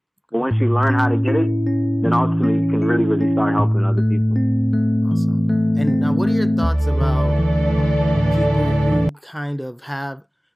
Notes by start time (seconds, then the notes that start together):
0.51 A2
0.90 C#4
1.28 E4
1.67 C#4
2.06 E3
2.44 C#4
2.82 E4
3.21 C#4
3.59 A2
3.98 A3
4.36 C4
4.73 A3
5.11 E3
5.49 A3
5.88 C4
6.25 A3
6.63 D2 E3 A3 D4 A4 D5
7.01 D3
7.39 E3
7.77 D3
8.15 A2
8.53 D3
8.92 E3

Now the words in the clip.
But once you learn how to get it, then ultimately you can really, really start helping other people. Awesome. And now, what are your thoughts about people who kind of have